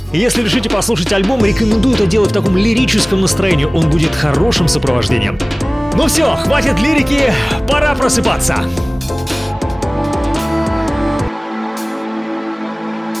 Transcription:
0.35 snare
0.53 snare
0.70 snare
1.06 snare
1.24 snare
1.40 A1 A2 C4 E4 A4 C5, kick, crash, muted conga
1.70 C4 E4 A4 C5, kick, closed hi-hat, muted conga
1.81 A1, closed hi-hat
1.91 E2 C4 E4 A4 C5, snare, closed hi-hat, high conga
2.23 A2 C4 E4 A4 C5, closed hi-hat
2.44 A1 C4 E4 A4 C5, kick, closed hi-hat, muted conga
2.76 B1 C4 E4 A4 C5, closed hi-hat, muted conga, low conga
2.98 A1 C4 E4 A4 C5, snare, closed hi-hat, high conga
3.14 high conga
3.29 G1 C4 E4 A4 C5, closed hi-hat
3.50 F1 C4 F4 A4 C5, kick, closed hi-hat, muted conga
3.81 C4 F4 A4 C5, kick, closed hi-hat, muted conga
3.92 F1, closed hi-hat
4.02 C2 C4 F4 A4 D5, snare, closed hi-hat, high conga
4.34 F2 C4 F4 A4 C5, kick, closed hi-hat
4.56 C2 C4 F4 A4 B4, kick, closed hi-hat, muted conga
4.87 F1 C4 F4 A4 C5, closed hi-hat, muted conga, low conga
5.07 F1 C4 F4 A4 B4, closed hi-hat, high conga
5.24 high conga
5.39 G1 C4 F4 A4 C5, snare, closed hi-hat
5.51 snare
5.60 A1 A2 C4 D4 E4 A4 C5, kick, closed hi-hat
5.91 C4 E4 A4 C5, kick, closed hi-hat
6.02 A1, snare, closed hi-hat
6.13 E2 C4 E4 A4 C5, snare, closed hi-hat
6.44 A2 C4 E4 A4 C5, kick, closed hi-hat
6.66 A1 C4 D4 E4 A4 C5, kick, closed hi-hat
6.97 B1 C4 E4 A4 D5, kick, closed hi-hat
7.18 A1 A3 C4 E4 A4 C5, snare, closed hi-hat
7.50 G1 A3 C4 E4 A4 C5, kick, closed hi-hat
7.70 F1 C4 F4 A4 C5, kick, closed hi-hat
8.02 C4 F4 A4 C5, closed hi-hat
8.13 F1, snare, closed hi-hat
8.24 C2 C4 F4 A4 C5, snare, closed hi-hat
8.55 F2 C4 F4 A4 C5, closed hi-hat
8.76 C2 C4 F4 A4 C5, kick, closed hi-hat
9.08 F1 C4 F4 A4 C5, closed hi-hat
9.29 G1 C4 F4 A4 C5, snare, closed hi-hat
9.60 F1 C4 F4 A4 C5, kick, closed hi-hat
9.82 G1 G2 B3 D4 G4 B4, kick, closed hi-hat
10.12 B3 D4 G4 B4, kick, closed hi-hat
10.24 G1, snare, closed hi-hat
10.34 D2 B3 D4 E4 G4 A4, snare, closed hi-hat
10.66 G2 B3 D4 G4 B4, kick, closed hi-hat
10.87 G1 B3 D4 G4 B4, kick, closed hi-hat
11.18 A1 B3 D4 G4 B4, kick, closed hi-hat

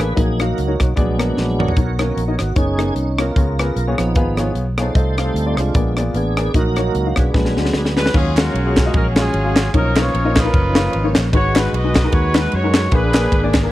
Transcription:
Already playing: A1 G#4 B4
0.00 A#3 D4 G#4 B4
0.15 A#1 A#2 F#3 A#3 D#4 F#4 G#4 D#5, kick, closed hi-hat
0.39 A#3 D#4 F#4 A#4 F5, cross-stick, closed hi-hat
0.58 C#2, closed hi-hat
0.68 A#3 D#4 F#4 C#5
0.80 B1, kick, cross-stick, closed hi-hat
0.96 A#1 A#2 F#3 G#3 B3 D4 F#4 G#4 D5, kick, closed hi-hat
1.19 B3 F#4 G#4 A#4, cross-stick, closed hi-hat
1.37 A#1, snare
1.59 B3 F#4 G#4 A#4 C#5 D5, mid tom
1.68 floor tom
1.77 B1 B2 B3 D#4 A#4 C#5, kick, closed hi-hat
1.99 D#3 A#3 B3 C#4 D#4 A#4 C#5, cross-stick, closed hi-hat
2.17 A#1, closed hi-hat
2.28 B3 D#4 A#4 D#5
2.39 G#1 F#4, cross-stick, closed hi-hat
2.56 F#1 B3 C#4 D#4 G#4 A#4 C#5, kick, closed hi-hat
2.79 B3 D#4 A#4 D#5, cross-stick, closed hi-hat
2.95 C2, closed hi-hat
3.19 B3 D#4 F4 A#4 C#5, cross-stick, closed hi-hat
3.36 C#2 C#3 B3 F4 G#4 C#5, kick, closed hi-hat
3.59 B3 F4 G#4 B4, cross-stick, closed hi-hat
3.76 B1, closed hi-hat
3.87 B3 F4 G#4 C#5
3.98 A#1 F3 B3 D#4, cross-stick, closed hi-hat
4.15 G#1 B3 F4 G#4 B4, kick, closed hi-hat
4.37 B3 F4 G#4 C#5, cross-stick, closed hi-hat
4.55 B1, closed hi-hat
4.78 B3 D#4 F4 G#4 A4 C5 C#5, cross-stick, closed hi-hat
4.95 C2 C3 G3 A3 C4 D#4 F4 A4 D#5, kick, closed hi-hat
5.18 C4 F4 A4 F5, cross-stick, closed hi-hat
5.34 D2, closed hi-hat
5.46 C4 F4 A4 D5
5.57 C2 G#3 D4 F4, cross-stick, closed hi-hat
5.74 A#1 A#2 G#3 B3 D4 G#4 A#4 D5, kick, closed hi-hat
5.97 B3 G#4 A#4 D5, cross-stick, closed hi-hat
6.14 A1 B3 D4 G#4, closed hi-hat
6.37 B3 G#4 A#4 D5, cross-stick, closed hi-hat
6.54 A#1 A#2 F#3 A#3 D#4 F#4 D#5, kick, closed hi-hat
6.59 A#4
6.76 A#3 D#4 F#4 C#5, cross-stick, closed hi-hat
6.95 C#2, closed hi-hat
7.06 A#3 D#4 F#4 A#4 F5
7.16 B1 D4 G#4 B4, kick, cross-stick, closed hi-hat
7.33 A#1 A#2 F#3 G#3 B3 D4 F#4 B4, kick, snare
7.45 snare
7.56 D2 G#3 D4 F#4 B4, snare
7.65 snare
7.73 D2, snare
7.85 snare
7.96 G#3 D4 F#4 B4, snare
8.06 snare
8.13 D#2 D#3 F#3 G#3 C#4 F4 F#4 G#4 C#5 F5, kick, crash
8.36 G#3 C#4 F4 F#4 A#4 C#5, snare, clap, ride bell
8.54 B1, ride bell
8.66 G#3 F4 F#4 G#4
8.77 kick, snare, clap, ride bell
8.86 G#3 F4 F#4 D#5
8.94 A#1 C#4 F#4 A#4, kick, ride bell
9.16 G#3 C#4 F4 F#4 G#4 C#5, snare, clap, ride bell
9.34 G#1, ride bell
9.45 G#3 F4 F#4 G#4
9.56 snare, clap, ride bell
9.74 B1 B2 F3 A#3 C#4 D#4 F4 A#4 C#5, kick, ride bell
9.96 A#3 D#4 F4 B4, snare, clap, ride bell
10.00 F4 A#4 C#5
10.14 A#1, ride bell
10.25 A#3 D#4 F4 D#5
10.36 D#4 F4 B4, kick, snare, clap, ride bell
10.45 A#3 D#4 F4 A#4
10.54 F#1, kick, ride bell
10.75 A#3 D#4 F4 C#5, snare, clap, ride bell
10.93 G#1, ride bell
11.04 A#3 D#4 F4 C#5
11.15 A#1, snare, clap, ride bell
11.32 G#1 G#2 G#3 D#4 F#4 B4 C#5, kick, ride bell
11.55 G#3 D#4 F#4 B4, snare, clap, ride bell
11.73 B1 F#4 B4 D#5, ride bell
11.84 G#3 D#4 F#4 B4
11.96 kick, snare, clap, ride bell
12.04 G#3 D#4 F#4 A#4
12.12 D#2 F#4 C#5, kick, ride bell
12.35 G#3 D#4 F#4 B4, snare, clap, ride bell
12.52 F#2 F#4 C#5, ride bell
12.63 G#3 D#4 F#4 A#4
12.74 snare, clap, ride bell
12.91 A#1 A#2 A#3 D4 G#4 B4, kick, ride bell
13.14 A#3 D4 G#4 B4, snare, clap, ride bell
13.32 G#1, kick, ride bell
13.43 A#3 D4 G#4 D5
13.54 kick, snare, clap, ride bell
13.63 A#3 D4 G#4 A#4

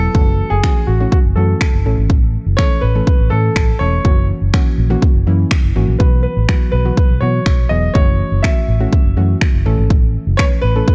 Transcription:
Already playing: A4
0.15 F#1 E3 A3 C#4 F#4, kick
0.50 F#1 G#4
0.63 E3 A3 C#4 F#4, finger snap, kick
0.87 A1 F#4
1.00 E3 A3 C#4 F#4
1.11 F#4, kick
1.24 F#1
1.36 F#2 E3 A3 C#4 F#4 A4
1.61 finger snap, kick
1.73 F#1
1.85 A1 E3 A3 C#4 A4
1.97 G#1
2.10 A1, kick
2.46 F#1
2.57 E3 A3 C#4 A4 C#5, finger snap, kick
2.81 A1 B4
2.95 E3 A3 C#4 A4
3.07 kick
3.19 A1
3.30 A2 E3 A3 C#4 A4
3.56 A1, finger snap, kick
3.79 E1 E3 A3 C#4 A4 C#5
4.05 F#1 E3 A#3 C#4 F#4, kick
4.41 F#1
4.53 E3 A#3 C#4 F#4, finger snap, kick
4.78 A#1
4.90 E3 A#3 C#4 F#4
5.02 kick
5.15 F#1
5.27 F#2 E3 A#3 C#4 E4
5.51 finger snap, kick
5.64 F#1
5.75 G#1 E3 A#3 C#4 F#4
5.88 A#1
5.99 B1 E3 F#3 B3 F#4 B4, kick
6.23 B4
6.37 A1
6.48 E3 F#3 B3 F#4, finger snap, kick
6.72 B1 B4
6.85 E3 F#3 B3 F#4
6.97 kick
7.10 B1
7.21 B2 E3 F#3 B3 F#4 C#5
7.46 B1, finger snap, kick
7.69 E1 E3 F#3 B3 G#4 D#5
7.94 F#1 E3 A3 C#4 F#4 C#5, kick
8.32 F#1
8.43 E3 A3 C#4 F#4 E5, finger snap, kick
8.68 A1
8.80 E3 A3 C#4 F#4
8.93 kick
9.05 F#1
9.17 F#2 E3 A3 C#4 F#4
9.41 finger snap, kick
9.54 F#1
9.65 A1 E3 A3 C#4 A4
9.78 G#1
9.90 A1, kick
10.27 F#1
10.37 E3 A3 C#4 B4 C#5, finger snap, kick
10.62 A1 B4
10.75 E3 A3 C#4 A4
10.88 kick

